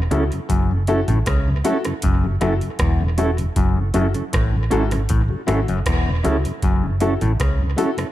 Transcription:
0.11 C#2 C#3 F#3 A3 C#4 E4 F#4 A4, closed hi-hat
0.32 F#2 C#3, closed hi-hat
0.49 F#1 F#2, kick, closed hi-hat
0.71 F#2 C#3
0.87 F#3 A3 C#4 E4 F#4 A4, closed hi-hat
1.08 A1 F#2 A2 C#3 C#4 E4 A4, closed hi-hat
1.26 C#2 C#3, kick, cross-stick, closed hi-hat
1.48 F#2 C#3
1.64 F#3 A3 C#4 E4 F#4 A4, closed hi-hat
1.85 F#2 C#3 C#4 E4 A4, cross-stick, closed hi-hat
2.02 F#1 F#2, kick, closed hi-hat
2.23 F#2 C#3 F#4 A4
2.41 F#1 F#2 F#3 A3 C#4 E4 F#4 A4, cross-stick, closed hi-hat
2.61 F#2 C#3, closed hi-hat
2.79 E1 E2, kick, cross-stick, closed hi-hat
3.01 F#2 C#3
3.17 F#3 A3 C#4 E4 F#4 A4, closed hi-hat
3.38 F#2 C#3, closed hi-hat
3.56 F#1 F#2, kick, closed hi-hat
3.76 F#2 C#3
3.93 F#1 F#2 F#3 A3 C#4 E4 F#4 A4, closed hi-hat
4.14 F#2 C#3 C#4 E4 A4, closed hi-hat
4.33 A1 A2, kick, cross-stick, closed hi-hat
4.53 F#2 C#3
4.70 G#1 G#2 F#3 A3 C#4 E4 F#4 A4, closed hi-hat
4.91 F#2 C#3 C#4 E4 A4, cross-stick, closed hi-hat
5.09 A1 A2, kick, closed hi-hat
5.28 F#2 C#3 F#4 A4
5.46 G#1 G#2 F#3 A3 C#4 E4 F#4 A4, cross-stick, closed hi-hat
5.67 F#1 F#2 C#3, closed hi-hat
5.86 E1 E2, kick, cross-stick, closed hi-hat
6.06 F#2 C#3
6.24 C#2 C#3 F#3 A3 C#4 E4 F#4 A4, closed hi-hat
6.45 F#2 C#3, closed hi-hat
6.62 F#1 F#2, kick, closed hi-hat
6.84 F#2 C#3
7.00 F#3 A3 C#4 E4 F#4 A4, closed hi-hat
7.21 A1 F#2 A2 C#3 C#4 E4 A4, closed hi-hat
7.40 C#2 C#3, kick, cross-stick, closed hi-hat
7.59 F#2 C#3
7.76 F#3 A3 C#4 E4 F#4 A4, closed hi-hat
7.97 F#2 C#3 C#4 E4 A4, cross-stick, closed hi-hat

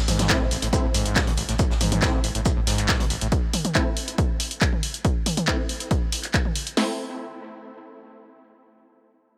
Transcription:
0.08 A1 G#2, open hi-hat, mid tom, shaker
0.19 A1, snare, closed hi-hat, mid tom
0.29 A2 A3 C4 E4, kick, snare, clap, closed hi-hat, shaker
0.41 A1 C3
0.51 A1, open hi-hat, shaker
0.62 A1 A2, closed hi-hat
0.73 A2 A3 C4 E4, kick, closed hi-hat, shaker
0.84 A1 A2
0.94 A1 G#2, open hi-hat, shaker
1.05 A1, closed hi-hat
1.16 A2, kick, snare, clap, closed hi-hat, shaker
1.27 A1 C3, closed hi-hat, mid tom
1.37 A1, open hi-hat, shaker
1.48 A1 A2, snare, closed hi-hat
1.59 A2, kick, closed hi-hat, shaker
1.70 A1 A2, snare
1.81 A1 G#2, open hi-hat, mid tom, shaker
1.92 A1, closed hi-hat, mid tom
2.02 A2 A3 C4 E4, kick, snare, clap, closed hi-hat, shaker
2.13 A1 C3
2.24 A1, open hi-hat, shaker
2.35 A1 A2, closed hi-hat
2.45 A2, kick, closed hi-hat, shaker
2.57 A1 A2
2.67 A1 G#2, snare, open hi-hat, shaker
2.78 A1, clap, closed hi-hat
2.89 A2, kick, snare, clap, closed hi-hat, shaker
3.00 A1 C3, closed hi-hat, mid tom
3.10 A1, open hi-hat, shaker
3.21 A1 A2, closed hi-hat
3.32 kick, closed hi-hat
3.53 open hi-hat, mid tom
3.65 closed hi-hat, mid tom
3.75 A3 C4 E4, kick, clap, closed hi-hat
3.97 open hi-hat
4.08 closed hi-hat
4.18 kick, closed hi-hat
4.40 open hi-hat
4.51 closed hi-hat
4.61 kick, clap, closed hi-hat
4.73 mid tom
4.83 open hi-hat
4.94 closed hi-hat
5.05 kick, closed hi-hat
5.26 open hi-hat, mid tom
5.37 closed hi-hat, mid tom
5.48 A3 C4 E4, kick, clap, closed hi-hat
5.69 open hi-hat
5.80 closed hi-hat
5.91 kick, closed hi-hat
6.12 open hi-hat
6.24 clap, closed hi-hat
6.34 kick, clap, closed hi-hat
6.45 mid tom
6.56 open hi-hat
6.67 closed hi-hat
6.77 A3 C4 E4, snare, open hi-hat

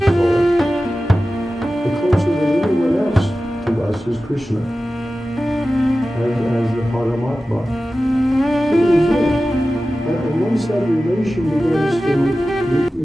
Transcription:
0.07 F4, frame drum
0.21 frame drum
0.59 D4, frame drum
0.84 A#3, frame drum
1.10 A#3, frame drum
1.49 frame drum
1.62 D4, frame drum
2.13 D4, frame drum
2.26 frame drum
2.63 C4, frame drum
2.90 frame drum
3.06 A#3
3.16 frame drum
3.54 frame drum
3.67 frame drum
3.94 frame drum
4.19 A#2
4.58 A#3
5.37 D4
5.63 C4
6.02 A#3
7.67 A#3
7.93 C4
8.32 A#2 D4
8.72 F4
9.11 D4
9.51 C4
9.74 A#3
9.83 C4
9.92 A#3
10.01 C4
10.09 A#3
10.17 C4
10.25 A#3
10.33 C4
10.41 A#3
10.48 C4
10.58 A#3
11.45 D4
11.60 F4
11.73 G4
11.91 F4
12.02 G4
12.13 F4
12.25 G4
12.35 F4
12.47 A#2 G4
12.60 F4

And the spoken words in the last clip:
soul. The closer than anyone else to us is Krishna, as, as the Paramatma. He's there. And, and once that relation begins to, you